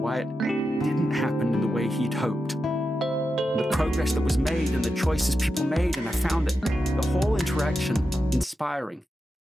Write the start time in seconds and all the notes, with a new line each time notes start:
Already playing: D3 G3 A3 C4 D4 E4 G4
0.40 A3 C4
0.45 D4 E4
0.49 G4
0.80 D3
1.17 C4
1.54 G3
2.64 E4
3.01 C5 E5
3.38 A4 C5
3.58 F#4 A4
3.70 C#2 G#3 B3, kick, closed hi-hat
3.75 C#4 D#4
3.79 F#4
3.93 closed hi-hat
4.10 B3, closed hi-hat
4.30 kick, closed hi-hat
4.47 F#3, finger snap, closed hi-hat
4.66 closed hi-hat
4.84 D#2, closed hi-hat
5.03 D#2, kick, closed hi-hat
5.20 B1, closed hi-hat
5.40 closed hi-hat
5.57 D#4, closed hi-hat
5.76 C#2, kick
5.93 finger snap, closed hi-hat
6.13 B1, closed hi-hat
6.30 C2, closed hi-hat
6.49 closed hi-hat
6.63 C#2 C#3 G#3 B3, kick, closed hi-hat
6.67 C#4 D#4
6.72 F#4
6.86 closed hi-hat
7.03 B3, closed hi-hat
7.22 kick, closed hi-hat
7.39 F#3, finger snap, closed hi-hat
7.59 closed hi-hat
7.76 D#2, closed hi-hat
7.96 D#2, kick, closed hi-hat
8.12 B1, closed hi-hat
8.32 closed hi-hat